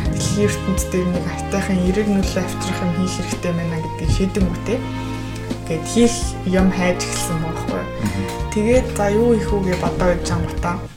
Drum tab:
HH |xxxxxx|xxxxxx|xxxxxx|xxxxxx|
SD |---o--|---o--|---o--|---o--|
BD |o-o--o|o----o|o----o|o----o|

HH |xxxxxx|
SD |---o--|
BD |o-o--o|